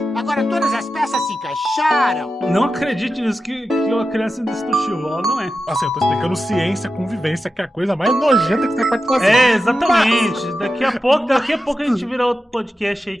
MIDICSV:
0, 0, Header, 1, 3, 480
1, 0, Start_track
1, 0, Key_signature, 3, "major"
1, 0, Tempo, 512821
1, 1786, Time_signature, 4, 2, 24, 8
1, 10181, End_track
2, 0, Start_track
2, 0, Title_t, "Synth bell"
2, 0, Program_c, 0, 98
2, 581, Note_on_c, 0, 85, 108
2, 1030, Note_off_c, 0, 85, 0
2, 1065, Note_on_c, 0, 83, 102
2, 1511, Note_off_c, 0, 83, 0
2, 1547, Note_on_c, 0, 81, 92
2, 1786, Note_on_c, 0, 78, 81
2, 1794, Note_off_c, 0, 81, 0
2, 3188, Note_off_c, 0, 78, 0
2, 4427, Note_on_c, 0, 86, 109
2, 4907, Note_on_c, 0, 85, 104
2, 4921, Note_off_c, 0, 86, 0
2, 5389, Note_on_c, 0, 83, 90
2, 5401, Note_off_c, 0, 85, 0
2, 5611, Note_off_c, 0, 83, 0
2, 5630, Note_on_c, 0, 80, 86
2, 7031, Note_off_c, 0, 80, 0
2, 7544, Note_on_c, 0, 85, 101
2, 7784, Note_on_c, 0, 88, 104
2, 7792, Note_off_c, 0, 85, 0
2, 8251, Note_off_c, 0, 88, 0
2, 8262, Note_on_c, 0, 88, 98
2, 8502, Note_on_c, 0, 85, 97
2, 8511, Note_off_c, 0, 88, 0
2, 8727, Note_off_c, 0, 85, 0
2, 8742, Note_on_c, 0, 83, 94
2, 9190, Note_off_c, 0, 83, 0
2, 9223, Note_on_c, 0, 85, 92
2, 9465, Note_on_c, 0, 86, 89
2, 9472, Note_off_c, 0, 85, 0
2, 10181, Note_off_c, 0, 86, 0
2, 10181, End_track
3, 0, Start_track
3, 0, Title_t, "Synth keys"
3, 0, Program_c, 1, 88
3, 0, Note_on_c, 1, 57, 88
3, 0, Note_on_c, 1, 61, 81
3, 0, Note_on_c, 1, 64, 77
3, 0, Note_on_c, 1, 73, 95
3, 265, Note_off_c, 1, 57, 0
3, 266, Note_off_c, 1, 61, 0
3, 266, Note_off_c, 1, 64, 0
3, 267, Note_off_c, 1, 73, 0
3, 344, Note_on_c, 1, 57, 85
3, 347, Note_on_c, 1, 61, 80
3, 347, Note_on_c, 1, 64, 77
3, 348, Note_on_c, 1, 73, 92
3, 1139, Note_off_c, 1, 57, 0
3, 1141, Note_off_c, 1, 61, 0
3, 1141, Note_off_c, 1, 64, 0
3, 1142, Note_off_c, 1, 73, 0
3, 1784, Note_on_c, 1, 59, 73
3, 1786, Note_on_c, 1, 66, 66
3, 1787, Note_on_c, 1, 69, 67
3, 1790, Note_on_c, 1, 74, 78
3, 2185, Note_off_c, 1, 59, 0
3, 2186, Note_off_c, 1, 66, 0
3, 2187, Note_off_c, 1, 69, 0
3, 2189, Note_off_c, 1, 74, 0
3, 2264, Note_on_c, 1, 59, 75
3, 2265, Note_on_c, 1, 66, 68
3, 2266, Note_on_c, 1, 69, 65
3, 2269, Note_on_c, 1, 74, 80
3, 3060, Note_off_c, 1, 59, 0
3, 3060, Note_off_c, 1, 66, 0
3, 3061, Note_off_c, 1, 69, 0
3, 3062, Note_off_c, 1, 74, 0
3, 3462, Note_on_c, 1, 61, 89
3, 3464, Note_on_c, 1, 64, 84
3, 3465, Note_on_c, 1, 69, 88
3, 3467, Note_on_c, 1, 76, 102
3, 4064, Note_off_c, 1, 61, 0
3, 4064, Note_off_c, 1, 64, 0
3, 4065, Note_off_c, 1, 69, 0
3, 4066, Note_off_c, 1, 76, 0
3, 4183, Note_on_c, 1, 61, 86
3, 4183, Note_on_c, 1, 64, 77
3, 4185, Note_on_c, 1, 69, 75
3, 4187, Note_on_c, 1, 78, 92
3, 4979, Note_off_c, 1, 61, 0
3, 4979, Note_off_c, 1, 64, 0
3, 4980, Note_off_c, 1, 69, 0
3, 4981, Note_off_c, 1, 78, 0
3, 5623, Note_on_c, 1, 44, 73
3, 5625, Note_on_c, 1, 59, 67
3, 5627, Note_on_c, 1, 66, 65
3, 5628, Note_on_c, 1, 68, 64
3, 5628, Note_on_c, 1, 76, 83
3, 6025, Note_off_c, 1, 44, 0
3, 6026, Note_off_c, 1, 59, 0
3, 6027, Note_off_c, 1, 66, 0
3, 6027, Note_off_c, 1, 68, 0
3, 6027, Note_off_c, 1, 76, 0
3, 6103, Note_on_c, 1, 44, 71
3, 6105, Note_on_c, 1, 59, 68
3, 6106, Note_on_c, 1, 66, 65
3, 6106, Note_on_c, 1, 68, 65
3, 6108, Note_on_c, 1, 76, 77
3, 6899, Note_off_c, 1, 44, 0
3, 6900, Note_off_c, 1, 59, 0
3, 6901, Note_off_c, 1, 66, 0
3, 6901, Note_off_c, 1, 68, 0
3, 6901, Note_off_c, 1, 76, 0
3, 7544, Note_on_c, 1, 61, 73
3, 7545, Note_on_c, 1, 64, 69
3, 7546, Note_on_c, 1, 69, 67
3, 7549, Note_on_c, 1, 76, 79
3, 7945, Note_off_c, 1, 61, 0
3, 7946, Note_off_c, 1, 64, 0
3, 7946, Note_off_c, 1, 69, 0
3, 7948, Note_off_c, 1, 76, 0
3, 8021, Note_on_c, 1, 61, 75
3, 8024, Note_on_c, 1, 64, 66
3, 8024, Note_on_c, 1, 69, 68
3, 8025, Note_on_c, 1, 76, 79
3, 8818, Note_off_c, 1, 61, 0
3, 8819, Note_off_c, 1, 64, 0
3, 8820, Note_off_c, 1, 69, 0
3, 8820, Note_off_c, 1, 76, 0
3, 9464, Note_on_c, 1, 59, 71
3, 9465, Note_on_c, 1, 66, 71
3, 9467, Note_on_c, 1, 69, 67
3, 9470, Note_on_c, 1, 74, 80
3, 9865, Note_off_c, 1, 59, 0
3, 9866, Note_off_c, 1, 66, 0
3, 9867, Note_off_c, 1, 69, 0
3, 9868, Note_off_c, 1, 74, 0
3, 9942, Note_on_c, 1, 59, 74
3, 9944, Note_on_c, 1, 66, 65
3, 9947, Note_on_c, 1, 69, 67
3, 9947, Note_on_c, 1, 74, 82
3, 10181, Note_off_c, 1, 59, 0
3, 10181, Note_off_c, 1, 66, 0
3, 10181, Note_off_c, 1, 69, 0
3, 10181, Note_off_c, 1, 74, 0
3, 10181, End_track
0, 0, End_of_file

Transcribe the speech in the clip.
Agora todas as peças se encaixaram! Não acredite nisso que, que uma criança indestrutível. Ela não é. Assim, eu tô explicando ciência, convivência, que é a coisa mais nojenta que você pode fazer. É, exatamente. Daqui a pouco, daqui a pouco a gente vira outro podcast aí.